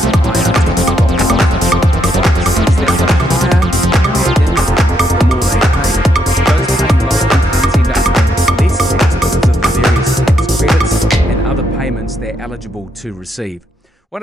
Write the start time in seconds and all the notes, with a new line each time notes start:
Already playing: F3 C4
0.03 C2 A3, closed hi-hat
0.14 F3, kick, closed hi-hat, high woodblock
0.24 A1 F#3, closed hi-hat
0.35 A1 F3, open hi-hat
0.45 A1 F3, closed hi-hat
0.56 F3, kick, clap, closed hi-hat, high woodblock
0.66 F1 E3, closed hi-hat
0.77 F1 F3, open hi-hat
0.87 F1 F#3, closed hi-hat, high woodblock
0.98 F3, kick, closed hi-hat
1.09 F1 F3, closed hi-hat
1.19 F1 F3, clap, open hi-hat
1.30 F1 A3, closed hi-hat, high woodblock
1.40 F3, kick, clap, closed hi-hat
1.51 F1 F#3, closed hi-hat
1.61 F1 F3, open hi-hat
1.72 F1 F3, closed hi-hat, high woodblock
1.83 F3, kick, closed hi-hat
1.93 F#1 E3, closed hi-hat
2.04 F#1 F3, open hi-hat, high woodblock
2.14 F#1 F#3, closed hi-hat
2.25 F3, kick, clap, closed hi-hat
2.35 F1 F3, closed hi-hat
2.46 F1 F3, open hi-hat, high woodblock
2.56 F1 A3, closed hi-hat
2.67 F3, kick, closed hi-hat
2.78 F1 F#3, closed hi-hat
2.88 F1 F3, clap, open hi-hat, high woodblock
2.99 F1 F3, closed hi-hat
3.09 F3, kick, clap, closed hi-hat
3.20 C2 E3, closed hi-hat, high woodblock
3.30 C2 F3, open hi-hat
3.41 C2 F#3, closed hi-hat
3.52 F3, kick, closed hi-hat
3.62 F1 F3, closed hi-hat, high woodblock
3.73 F1 C4, open hi-hat
3.83 F1 F3, closed hi-hat
3.94 F#3, kick, clap, closed hi-hat
4.04 C2 A3, closed hi-hat, high woodblock
4.15 C2 F#3, open hi-hat
4.25 C2 F4, closed hi-hat
4.36 A#3, kick, closed hi-hat
4.47 F1, closed hi-hat
4.57 F1, clap, open hi-hat, high woodblock
4.68 F1, closed hi-hat
4.78 kick, clap, closed hi-hat
4.89 F1, closed hi-hat
4.99 F1, open hi-hat, high woodblock
5.10 F1, closed hi-hat
5.21 kick, closed hi-hat
5.31 F#1, closed hi-hat, high woodblock
5.42 F#1, open hi-hat
5.52 F#1, closed hi-hat
5.63 kick, clap, closed hi-hat
5.73 F1, closed hi-hat, high woodblock
5.84 F1, open hi-hat
5.94 F1, closed hi-hat
6.05 kick, closed hi-hat
6.16 F1, closed hi-hat, high woodblock
6.26 F1, open hi-hat
6.37 F1, closed hi-hat
6.47 kick, clap, closed hi-hat, high woodblock
6.58 C2, closed hi-hat
6.68 C2, open hi-hat
6.79 C2, closed hi-hat
6.90 kick, closed hi-hat, high woodblock
7.00 A1, closed hi-hat
7.11 A1, open hi-hat
7.21 A1, closed hi-hat
7.32 kick, clap, closed hi-hat, high woodblock
7.42 F1, closed hi-hat
7.53 F1, open hi-hat
7.64 F1, closed hi-hat, high woodblock
7.74 kick, closed hi-hat
7.85 F1, closed hi-hat
7.95 F1, clap, open hi-hat
8.06 F1, closed hi-hat, high woodblock
8.16 kick, clap, closed hi-hat
8.27 F1, closed hi-hat
8.37 F1, open hi-hat
8.48 F1, closed hi-hat, high woodblock
8.59 kick, closed hi-hat
8.69 F#1, closed hi-hat
8.80 F#1, open hi-hat, high woodblock
8.90 F#1, closed hi-hat
9.01 kick, clap, closed hi-hat
9.11 F1, closed hi-hat
9.22 F1, open hi-hat, high woodblock
9.33 F1, closed hi-hat
9.43 kick, closed hi-hat
9.54 F1, closed hi-hat
9.64 F1, clap, open hi-hat, high woodblock
9.75 F1, closed hi-hat
9.85 kick, clap, closed hi-hat
9.96 C2, closed hi-hat, high woodblock
10.06 C2, open hi-hat
10.17 C2, closed hi-hat
10.28 kick, closed hi-hat
10.38 A1, closed hi-hat, high woodblock
10.49 A1, open hi-hat
10.59 A1, closed hi-hat
10.70 kick, clap, closed hi-hat
10.80 A1, closed hi-hat, high woodblock
10.91 A1, open hi-hat
11.02 A1, closed hi-hat
11.12 F1 F3, kick, clap, impact